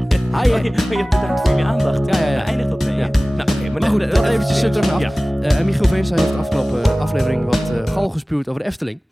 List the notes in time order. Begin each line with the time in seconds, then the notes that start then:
Already playing: B2 D#4 F#4 B4 F5
0.11 B1, kick, closed hi-hat
0.45 B1, kick, closed hi-hat
0.78 B1, snare, closed hi-hat
0.96 F#5 B5
1.12 B1 D#5 G#5, kick, closed hi-hat
1.29 C#5 F#5
1.45 C#2 C#3 F4 G#4 C#5 D#5, kick, closed hi-hat
1.79 C#2, closed hi-hat
2.13 C#2, snare, closed hi-hat
2.47 C#2, closed hi-hat
2.80 C#2, closed hi-hat
3.14 C#2, kick, closed hi-hat
3.48 C#2, snare, closed hi-hat
3.82 C#2, closed hi-hat
4.15 C#2 C#3 F4 G#4 C#5 E5, kick, closed hi-hat
4.24 F5
4.49 C#2, closed hi-hat
4.83 C#2, snare, closed hi-hat
5.16 C#2, closed hi-hat
5.50 C#2, kick, closed hi-hat
5.84 C#2, kick, closed hi-hat
6.17 C#2 F4 G#4 C#5 D#5, snare, closed hi-hat
6.51 C#2, open hi-hat
6.84 G#1 G#2 G#4 A#4 B4 D#5, kick, closed hi-hat
7.19 G#1, closed hi-hat
7.53 G#1, snare, closed hi-hat
7.87 G#1, closed hi-hat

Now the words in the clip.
Hi, Oh, je, oh, je bedankt voor jullie aandacht. Ja, ja, Daar ja. eindigt dat mee, Ja. hè? Nou, oké. Maar goed, dat even eventjes serieus. terug naar af. Eh, en Michiel Veenstra heeft de afgelopen aflevering wat eh, gal gespuwd over de Efteling.